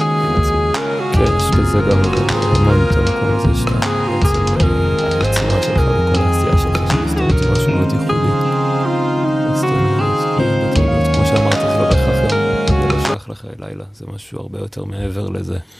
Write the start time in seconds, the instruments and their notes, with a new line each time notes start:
Already playing: fm electric piano C#3 G#3 A#3 F4 F#4, fingered electric bass D#3, clean electric guitar D#3 C#4 F#4, harmonium C#4 G#4 F5 G#5
0.00 clean electric guitar G#3, alto saxophone G#4
0.37 fingered electric bass D#2, kick
0.75 clean electric guitar C#4, alto saxophone A#4, clap, closed hi-hat
1.00 alto saxophone F#4
1.14 fingered electric bass F1, clean electric guitar G#3, alto saxophone G#4, kick, closed hi-hat
1.26 closed hi-hat
1.40 closed hi-hat
1.48 fm electric piano C#3 G#3, harmonium F4, kick
1.52 fingered electric bass F#1, clean electric guitar F#3 F4, fm electric piano A#3 C4, harmonium C5 A#5, closed hi-hat
1.58 fm electric piano F4
1.80 alto saxophone A#4
1.91 clean electric guitar A#3, closed hi-hat
2.04 alto saxophone F#4, closed hi-hat
2.13 cross-stick, closed hi-hat
2.29 clean electric guitar C4, alto saxophone G#4, muted fingered electric bass stroke, clap, closed hi-hat
2.42 closed hi-hat
2.52 fingered electric bass C#2, closed hi-hat
2.68 clean electric guitar F4, alto saxophone A#4
2.90 kick
3.06 clean electric guitar A#3, closed hi-hat
3.29 muted fingered electric bass stroke
3.43 fingered electric bass A#1, fm electric piano C#3 G#3 A#3 C4, kick
3.48 fm electric piano F4
3.67 cross-stick
3.83 clean electric guitar C4, alto saxophone G#4, clap, closed hi-hat
4.08 alto saxophone F4
4.22 fingered electric bass F#1, clean electric guitar A#3, alto saxophone G#4, kick, closed hi-hat
4.34 closed hi-hat
4.47 closed hi-hat
4.56 fingered electric bass F1, fm electric piano D#3 F3, clean electric guitar F3, harmonium F4, alto saxophone C5, kick, closed hi-hat
4.60 fm electric piano G#3 C4, clean electric guitar G#4, alto saxophone A#4, harmonium D#5
4.66 fm electric piano F4
4.99 clean electric guitar C4, closed hi-hat
5.11 closed hi-hat
5.21 fingered electric bass G#1, alto saxophone C5, cross-stick, closed hi-hat
5.37 clean electric guitar D#4, clap, closed hi-hat
5.50 closed hi-hat
5.63 closed hi-hat
5.76 fingered electric bass C2, clean electric guitar G#4, alto saxophone A#4, kick
5.98 fingered electric bass F2
6.14 clean electric guitar C4, alto saxophone G#4, closed hi-hat
6.53 fingered electric bass F1, kick
6.75 cross-stick
6.90 fingered electric bass D2, fm electric piano D3 E3 F#3 C#4, clean electric guitar D3, harmonium E4 C#5, clap, closed hi-hat
6.94 fm electric piano E4, alto saxophone G#4
7.16 alto saxophone F#4
7.29 fingered electric bass B1, clean electric guitar F#3, alto saxophone A#4, kick, closed hi-hat
7.42 closed hi-hat
7.55 closed hi-hat
7.64 fm electric piano C#3 D#3, harmonium D#4 C5 F5
7.68 clean electric guitar C#3 D#4, fm electric piano G#3 C4
7.74 fm electric piano D#4
8.06 clean electric guitar F3, alto saxophone G#4
8.45 clean electric guitar C4
8.83 clean electric guitar D#4, alto saxophone F4
9.24 alto saxophone D#4
9.63 alto saxophone F#4
9.99 clean electric guitar C4, alto saxophone G#4
10.36 fm electric piano C#3 F3 G#3 C4, clean electric guitar F3, alto saxophone C5
10.41 fm electric piano F4
10.72 fingered electric bass D#2, clean electric guitar D#3, fm electric piano F#3 C#4, harmonium G#5, kick, closed hi-hat
10.77 fm electric piano G#3 A#3, alto saxophone C#5
10.81 fm electric piano E4
10.88 fm electric piano F5
11.14 clean electric guitar C#4, closed hi-hat
11.36 muted fingered electric bass stroke, cross-stick, closed hi-hat
11.52 clean electric guitar G#3, alto saxophone D#5, clap, closed hi-hat
11.91 fingered electric bass C2, clean electric guitar C#4, alto saxophone C5, kick, closed hi-hat
12.29 clean electric guitar G#3, alto saxophone A#4, closed hi-hat
12.52 muted fingered electric bass stroke
12.68 fingered electric bass C#2, clean electric guitar C#4, alto saxophone F#4, kick, closed hi-hat
12.90 cross-stick
13.06 alto saxophone G#4, clap, closed hi-hat